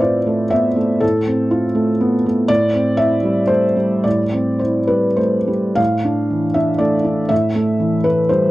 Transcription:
0.00 0.98 A2 medium
0.00 0.17 C4 soft
0.00 0.42 F4 soft
0.00 1.05 B4 soft
0.00 1.04 C5 soft
0.00 0.52 D5 medium
0.00 0.50 E5 medium
0.27 0.67 A3 soft
0.50 0.77 B3 soft
0.50 1.01 E5 medium
0.76 1.16 A3 soft
1.00 2.44 A2 medium
1.00 2.24 A4 medium
1.27 1.66 C4 soft
1.51 1.90 F4 soft
1.75 2.14 A3 soft
2.00 2.25 B3 soft
2.26 2.50 A3 soft
2.48 4.01 A2 medium
2.48 2.98 D5 loud
2.74 3.14 C4 soft
2.97 3.39 E4 soft
2.97 3.49 E5 medium
3.23 3.66 G3 soft
3.47 3.76 A3 soft
3.47 4.03 C5 medium
3.76 4.22 G3 soft
4.04 5.75 A2 medium
4.04 4.61 D5 medium
4.33 4.78 C4 soft
4.59 5.06 E4 soft
4.59 5.15 C5 soft
4.87 5.35 G3 soft
4.87 5.17 B4 medium
5.17 5.48 A3 soft
5.17 5.78 C5 medium
5.47 5.78 G3 soft
5.75 7.26 A2 medium
5.75 6.55 F5 medium
6.05 6.46 D4 soft
6.30 6.71 E3 soft
6.54 6.96 D4 soft
6.54 6.80 E5 medium
6.78 7.20 A3 soft
6.78 7.29 D5 medium
7.04 7.30 D4 soft
7.29 8.51 A2 medium
7.29 8.04 E5 medium
7.55 7.95 A3 soft
7.80 8.20 E3 soft
8.04 8.46 A3 soft
8.04 8.30 B4 medium
8.29 8.51 G3 soft
8.29 8.51 C5 medium

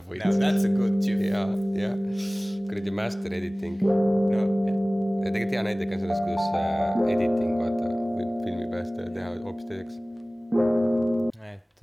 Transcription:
0.25 3.80 G3 medium
0.25 3.81 G4 medium
0.25 3.82 A4 medium
0.30 3.83 C5 medium
0.30 3.84 F5 medium
3.82 6.93 G3 medium
3.82 6.94 G4 medium
3.82 6.95 A4 medium
3.88 6.96 C5 medium
3.88 6.07 F5 medium
6.10 6.33 D5 soft
6.10 6.33 F5 medium
6.37 6.55 F5 soft
6.37 6.55 A5 medium
6.54 6.78 E5 medium
6.54 6.77 G5 medium
6.80 7.22 D5 soft
6.80 7.22 F5 medium
6.95 10.51 A#3 medium
6.95 10.52 F4 soft
6.99 10.53 G#4 soft
6.99 10.54 C5 medium
6.99 10.55 D#5 medium
10.52 11.30 A#3 medium
10.52 11.30 F4 medium
10.52 11.30 G#4 medium
10.58 11.30 C5 medium
10.58 11.30 D#5 medium

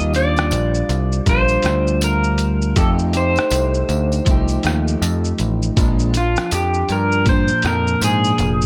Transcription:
0.00 0.53 D#2 loud
0.00 0.14 D#3 medium
0.00 0.15 G3 medium
0.00 0.14 A#3 medium
0.00 0.12 F4 medium
0.00 0.15 D#5 loud
0.00 shaker medium
0.13 1.26 G3 soft
0.13 1.27 D4 soft
0.13 1.29 F4 medium
0.13 1.29 D5 loud
0.13 closed hi-hat medium
0.13 tambourine medium
0.13 shaker medium
0.36 cross-stick loud
0.36 tambourine soft
0.36 shaker soft
0.51 0.82 A#1 medium
0.51 closed hi-hat medium
0.51 tambourine medium
0.51 shaker medium
0.74 shaker soft
0.89 1.19 C2 medium
0.89 closed hi-hat soft
0.89 tambourine medium
0.89 shaker soft
1.12 shaker soft
1.26 1.57 A#1 medium
1.26 2.76 G3 medium
1.26 2.77 D4 medium
1.26 2.77 F4 medium
1.26 2.04 C5 loud
1.26 kick medium
1.26 closed hi-hat medium
1.26 tambourine soft
1.26 shaker medium
1.48 tambourine soft
1.48 shaker medium
1.63 2.73 D2 medium
1.63 cross-stick medium
1.63 closed hi-hat medium
1.63 tambourine soft
1.63 shaker medium
1.87 shaker medium
2.01 2.79 A#4 medium
2.01 closed hi-hat medium
2.01 tambourine medium
2.01 shaker medium
2.24 shaker medium
2.38 closed hi-hat medium
2.38 tambourine medium
2.38 shaker medium
2.62 shaker medium
2.76 3.37 F2 loud
2.76 3.14 F3 medium
2.76 3.15 A3 medium
2.76 3.14 D#4 medium
2.76 3.13 G4 medium
2.76 2.89 A4 medium
2.76 kick loud
2.76 closed hi-hat medium
2.76 tambourine soft
2.76 shaker medium
2.99 shaker medium
3.13 4.26 A3 soft
3.13 4.28 D#4 medium
3.13 4.27 G4 medium
3.13 4.62 C5 medium
3.13 closed hi-hat medium
3.13 tambourine soft
3.13 shaker medium
3.36 cross-stick loud
3.36 tambourine soft
3.36 shaker soft
3.50 3.82 C2 loud
3.50 closed hi-hat medium
3.50 tambourine medium
3.50 shaker medium
3.74 shaker soft
3.89 4.19 D2 medium
3.89 closed hi-hat soft
3.89 tambourine medium
3.89 shaker soft
4.12 tambourine soft
4.12 shaker soft
4.25 4.57 C2 medium
4.25 5.77 F3 medium
4.25 5.77 A3 medium
4.25 kick medium
4.25 closed hi-hat medium
4.25 tambourine soft
4.25 shaker medium
4.29 5.78 D#4 medium
4.29 5.79 G4 medium
4.48 tambourine soft
4.48 shaker medium
4.63 4.94 D#2 medium
4.63 cross-stick medium
4.63 closed hi-hat medium
4.63 tambourine soft
4.63 shaker medium
4.88 shaker medium
5.02 5.32 F2 medium
5.02 closed hi-hat medium
5.02 tambourine medium
5.02 shaker medium
5.25 shaker medium
5.38 5.70 A1 medium
5.38 closed hi-hat medium
5.38 tambourine medium
5.38 shaker medium
5.62 shaker medium
5.77 6.37 A#1 loud
5.77 6.14 A#2 medium
5.77 6.15 F3 medium
5.77 6.15 G#3 medium
5.77 6.13 D4 medium
5.77 kick loud
5.77 closed hi-hat medium
5.77 tambourine soft
5.77 shaker medium
5.99 shaker medium
6.14 7.27 F3 soft
6.14 7.27 D4 medium
6.14 6.51 F4 medium
6.14 closed hi-hat medium
6.14 tambourine medium
6.14 shaker medium
6.36 cross-stick loud
6.36 tambourine soft
6.36 shaker soft
6.51 6.82 F2 loud
6.51 6.92 G4 medium
6.51 closed hi-hat medium
6.51 tambourine medium
6.51 shaker medium
6.74 shaker soft
6.89 7.50 G2 medium
6.89 7.26 A#4 loud
6.89 closed hi-hat soft
6.89 tambourine medium
6.89 shaker soft
7.12 shaker soft
7.25 8.65 A#2 medium
7.25 8.65 F3 medium
7.25 7.66 C5 loud
7.25 kick medium
7.25 closed hi-hat medium
7.25 tambourine soft
7.25 shaker medium
7.31 8.65 D4 medium
7.48 shaker medium
7.62 7.95 F2 medium
7.62 cross-stick medium
7.62 closed hi-hat medium
7.62 tambourine soft
7.62 shaker medium
7.67 8.04 A#4 loud
7.87 shaker medium
8.01 8.32 G#2 medium
8.01 8.65 G#4 loud
8.01 closed hi-hat medium
8.01 tambourine medium
8.01 shaker medium
8.24 tambourine soft
8.24 shaker medium
8.38 8.65 F1 medium
8.38 closed hi-hat medium
8.38 tambourine soft
8.38 shaker soft
8.61 shaker medium

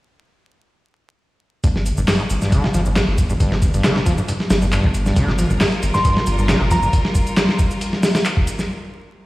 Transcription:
1.64 1.92 G1 loud
1.64 1.68 G2 medium
1.64 kick loud
1.64 closed hi-hat medium
1.64 shaker soft
1.76 snare soft
1.86 closed hi-hat medium
1.86 shaker medium
1.97 2.05 G1 loud
1.97 2.01 G2 loud
1.97 shaker soft
2.08 2.21 G2 loud
2.08 snare loud
2.08 clap loud
2.08 open hi-hat medium
2.08 shaker soft
2.20 2.23 A2 loud
2.20 closed hi-hat soft
2.30 2.38 G1 medium
2.30 closed hi-hat medium
2.30 shaker medium
2.42 2.54 G2 medium
2.42 snare soft
2.42 shaker soft
2.52 2.66 D3 medium
2.52 kick loud
2.52 closed hi-hat medium
2.52 shaker soft
2.64 2.67 G2 medium
2.64 snare medium
2.74 3.03 G1 medium
2.74 2.81 F3 medium
2.74 closed hi-hat medium
2.74 shaker medium
2.86 2.89 G2 medium
2.86 shaker soft
2.96 3.00 G2 medium
2.96 snare loud
2.96 clap loud
2.96 closed hi-hat medium
2.96 shaker soft
3.08 3.36 G1 medium
3.18 kick medium
3.18 closed hi-hat medium
3.18 shaker medium
3.30 3.33 G2 loud
3.30 shaker soft
3.40 3.69 G1 loud
3.40 3.54 G2 loud
3.40 kick loud
3.40 closed hi-hat medium
3.40 shaker soft
3.52 3.56 A2 loud
3.52 snare medium
3.62 kick loud
3.62 closed hi-hat medium
3.62 shaker medium
3.74 3.81 G1 loud
3.74 3.86 G2 medium
3.74 closed hi-hat soft
3.74 shaker soft
3.84 3.97 D3 medium
3.84 snare loud
3.84 clap loud
3.84 closed hi-hat medium
3.84 shaker soft
3.96 3.99 G2 medium
3.96 snare medium
4.06 4.15 G1 medium
4.06 4.13 F3 medium
4.06 kick loud
4.06 closed hi-hat medium
4.06 shaker medium
4.18 4.21 G2 medium
4.18 shaker soft
4.28 4.32 G2 medium
4.28 closed hi-hat medium
4.28 shaker soft
4.40 snare soft
4.50 4.79 G1 medium
4.50 snare loud
4.50 closed hi-hat medium
4.50 shaker medium
4.62 4.66 G2 loud
4.62 shaker soft
4.72 4.86 G2 loud
4.72 clap loud
4.72 closed hi-hat medium
4.72 shaker soft
4.84 5.12 G1 loud
4.84 4.88 A2 loud
4.84 kick loud
4.94 closed hi-hat medium
4.94 shaker medium
5.06 5.18 G2 medium
5.06 snare soft
5.06 shaker soft
5.16 5.45 G1 loud
5.16 5.30 D3 medium
5.16 8.66 G3 medium
5.16 8.66 F4 medium
5.16 8.66 A#4 medium
5.16 kick loud
5.16 closed hi-hat medium
5.16 shaker soft
5.28 5.32 G2 medium
5.28 snare soft
5.38 5.45 F3 medium
5.38 closed hi-hat medium
5.38 shaker medium
5.50 5.58 G1 loud
5.50 5.54 G2 medium
5.50 shaker soft
5.61 5.65 G2 medium
5.61 snare loud
5.61 clap loud
5.61 open hi-hat medium
5.61 shaker soft
5.72 closed hi-hat soft
5.82 5.91 G1 medium
5.82 closed hi-hat medium
5.82 shaker medium
5.94 5.98 G2 loud
5.94 6.13 C6 loud
5.94 snare soft
5.94 shaker soft
6.04 6.18 G2 loud
6.04 kick loud
6.04 closed hi-hat loud
6.04 shaker soft
6.17 6.20 A2 loud
6.17 snare medium
6.26 6.56 G1 medium
6.26 closed hi-hat medium
6.26 shaker medium
6.38 6.51 G2 medium
6.38 shaker soft
6.49 6.62 D3 medium
6.49 snare loud
6.49 clap loud
6.49 closed hi-hat medium
6.49 shaker soft
6.61 6.89 G1 medium
6.61 6.64 G2 medium
6.71 6.77 F3 medium
6.71 6.93 A#5 medium
6.71 kick loud
6.71 closed hi-hat medium
6.71 shaker medium
6.83 6.86 G2 medium
6.83 shaker soft
6.93 kick loud
6.93 closed hi-hat medium
6.93 shaker soft
7.05 snare medium
7.15 kick loud
7.15 closed hi-hat medium
7.15 shaker medium
7.27 closed hi-hat soft
7.27 shaker soft
7.37 snare loud
7.37 clap loud
7.37 closed hi-hat medium
7.37 shaker soft
7.49 snare medium
7.59 kick loud
7.59 closed hi-hat medium
7.59 shaker medium
7.71 shaker soft
7.81 closed hi-hat loud
7.81 shaker soft
7.93 snare soft
8.03 snare loud
8.03 open hi-hat medium
8.03 shaker medium
8.15 snare loud
8.15 open hi-hat medium
8.15 shaker soft
8.25 clap loud
8.25 closed hi-hat medium
8.25 shaker soft
8.37 kick loud
8.47 closed hi-hat medium
8.47 shaker medium
8.59 snare soft
8.59 shaker soft

